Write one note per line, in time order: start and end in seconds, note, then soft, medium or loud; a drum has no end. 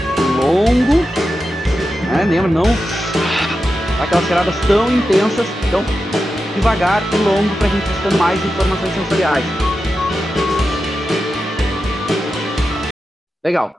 0.00 0.12 D2 medium
0.00 2.60 A3 medium
0.00 2.60 G4 medium
0.00 0.40 C#5 loud
0.00 2.61 C#5 medium
0.17 0.37 E2 medium
0.17 snare loud
0.17 ride loud
0.41 0.62 E2 loud
0.41 ride medium
0.66 0.87 A1 loud
0.66 0.78 C6 loud
0.66 kick loud
0.66 ride loud
0.80 0.92 A5 loud
0.91 1.11 A1 medium
0.91 1.02 C6 medium
0.91 kick medium
0.91 ride medium
1.03 1.14 A5 medium
1.14 1.36 E2 medium
1.14 1.27 C6 medium
1.14 snare loud
1.14 ride medium
1.27 1.40 A5 medium
1.27 snare soft
1.40 1.61 E2 medium
1.40 1.51 C6 medium
1.40 ride medium
1.51 1.64 A5 medium
1.65 1.85 D2 loud
1.65 1.78 C6 medium
1.65 kick loud
1.65 snare medium
1.78 1.91 A5 medium
1.78 snare medium
1.90 2.10 D2 medium
1.90 2.03 C6 medium
2.02 2.14 A5 medium
2.02 high tom medium
2.15 2.35 E2 medium
2.15 2.39 A5 loud
2.15 mid tom medium
2.39 2.60 E2 loud
2.39 floor tom loud
2.52 floor tom medium
2.64 2.85 A1 medium
2.64 2.87 A2 medium
2.64 2.87 E3 medium
2.64 kick loud
2.64 crash loud
2.89 3.10 A1 medium
2.89 3.12 A2 medium
2.89 3.12 E3 medium
2.89 3.02 G5 medium
2.89 ride medium
3.02 3.14 E5 medium
3.14 3.35 E2 medium
3.14 3.37 A2 medium
3.14 3.37 E3 medium
3.14 3.27 C5 medium
3.14 snare loud
3.14 ride medium
3.26 3.38 A4 medium
3.38 3.59 E2 medium
3.38 3.61 A2 medium
3.38 3.62 E3 medium
3.38 3.52 G4 medium
3.38 ride medium
3.52 3.63 E4 medium
3.63 3.84 D2 medium
3.63 3.87 A2 medium
3.63 3.87 F#3 medium
3.63 5.09 E4 medium
3.63 kick loud
3.63 ride medium
3.88 4.09 D2 medium
3.88 4.12 A2 medium
3.88 4.12 F#3 medium
3.88 kick medium
3.88 ride medium
4.13 4.34 E2 medium
4.13 4.37 A2 medium
4.13 4.37 G3 medium
4.13 snare loud
4.13 ride loud
4.37 4.58 C#2 medium
4.37 4.61 A2 medium
4.37 4.62 G3 medium
4.37 ride medium
4.62 4.83 D2 medium
4.62 4.86 D3 medium
4.62 4.86 A3 medium
4.62 kick loud
4.62 ride medium
4.87 5.08 D2 medium
4.87 5.10 D3 medium
4.87 5.11 A3 medium
4.87 ride medium
5.12 5.33 A2 medium
5.12 5.36 D3 medium
5.12 5.36 A3 medium
5.12 snare loud
5.12 ride medium
5.37 5.58 A2 medium
5.37 5.60 D3 medium
5.37 5.60 A3 medium
5.37 ride medium
5.62 5.83 G2 medium
5.62 5.85 D3 medium
5.62 5.86 B3 medium
5.62 kick medium
5.62 ride medium
5.87 6.08 G2 medium
5.87 6.10 D3 medium
5.87 6.10 B3 medium
5.87 kick medium
5.87 ride medium
6.12 6.32 A2 medium
6.12 6.35 D3 medium
6.12 6.35 C4 loud
6.12 snare loud
6.12 ride medium
6.36 6.64 A2 medium
6.36 6.60 D3 medium
6.36 6.60 C4 medium
6.36 ride medium
6.62 6.82 A1 medium
6.62 6.85 A2 medium
6.62 6.85 E3 medium
6.62 kick loud
6.62 ride medium
6.86 7.07 A1 medium
6.86 7.09 A2 medium
6.86 7.10 E3 medium
6.86 7.00 G5 medium
6.86 ride medium
7.00 7.12 E5 medium
7.11 7.32 E2 medium
7.11 7.34 A2 medium
7.11 7.35 E3 medium
7.11 7.24 C5 medium
7.11 snare loud
7.11 ride medium
7.24 7.37 A4 medium
7.36 7.56 E2 medium
7.36 7.59 A2 medium
7.36 7.59 E3 medium
7.36 7.49 G4 medium
7.36 ride medium
7.49 7.59 E4 medium
7.61 7.82 D2 loud
7.61 7.84 A2 medium
7.61 7.85 F#3 medium
7.61 9.06 E4 medium
7.61 kick loud
7.61 ride medium
7.86 8.06 D2 medium
7.86 8.09 A2 medium
7.86 8.10 F#3 medium
7.86 kick medium
7.86 ride medium
8.10 8.31 E2 medium
8.10 8.34 A2 medium
8.10 8.34 G3 medium
8.10 snare loud
8.10 ride medium
8.35 8.56 E2 medium
8.35 8.59 A2 medium
8.35 8.59 G3 medium
8.35 ride medium
8.60 8.81 A1 loud
8.60 8.83 A2 medium
8.60 8.83 E3 medium
8.60 kick loud
8.60 ride medium
8.85 9.06 A1 medium
8.85 9.08 A2 medium
8.85 9.08 E3 medium
8.85 ride medium
9.10 9.31 E2 medium
9.10 9.33 A2 medium
9.10 9.33 E3 medium
9.10 snare loud
9.10 ride medium
9.34 9.55 E2 medium
9.34 9.58 A2 medium
9.34 9.58 E3 medium
9.34 9.47 F#5 medium
9.34 ride medium
9.48 9.60 E5 medium
9.59 9.80 D2 medium
9.59 9.82 A2 medium
9.59 9.83 F#3 medium
9.59 9.72 C#5 medium
9.59 kick medium
9.59 ride medium
9.73 9.86 F#5 medium
9.84 10.05 D2 medium
9.84 10.07 A2 medium
9.84 10.08 F#3 medium
9.84 9.97 E5 medium
9.84 kick medium
9.84 ride medium
9.97 10.09 C#5 medium
10.09 10.30 E2 medium
10.09 10.32 A2 medium
10.09 10.32 G3 medium
10.09 10.22 F#5 medium
10.09 snare medium
10.23 10.35 E5 medium
10.34 10.55 C#2 medium
10.34 10.57 A2 medium
10.34 10.57 G3 medium
10.34 10.59 C#5 medium
10.34 snare medium
10.48 snare medium
10.58 10.80 D2 medium
10.58 10.81 D3 medium
10.58 10.81 A3 medium
10.58 12.05 D5 loud
10.58 kick loud
10.58 ride medium
10.58 crash medium
10.84 11.05 D2 medium
10.84 11.06 D3 medium
10.84 11.07 A3 medium
10.84 ride medium
11.08 11.30 A2 medium
11.08 11.31 D3 medium
11.08 11.31 A3 medium
11.08 snare loud
11.08 ride medium
11.33 11.54 A2 medium
11.33 11.56 D3 medium
11.33 11.57 A3 medium
11.33 ride medium
11.59 11.79 G2 medium
11.59 11.81 D3 medium
11.59 11.81 B3 medium
11.59 kick loud
11.59 ride medium
11.83 12.04 G2 medium
11.83 12.06 D3 medium
11.83 12.07 B3 medium
11.83 kick medium
11.83 ride medium
12.08 12.29 A2 medium
12.08 12.31 D3 medium
12.08 12.31 C4 loud
12.08 snare loud
12.08 ride medium
12.33 12.53 A2 medium
12.33 12.56 D3 medium
12.33 12.56 C4 medium
12.33 12.46 B4 loud
12.33 ride medium
12.46 12.70 D5 medium
12.58 12.78 D2 medium
12.58 12.81 D3 medium
12.58 12.81 A3 medium
12.58 kick loud
12.58 ride loud
12.70 12.82 E5 medium
12.83 12.91 D2 medium
12.83 12.91 D3 medium
12.83 12.91 A3 medium
12.83 12.91 A5 medium
12.83 ride medium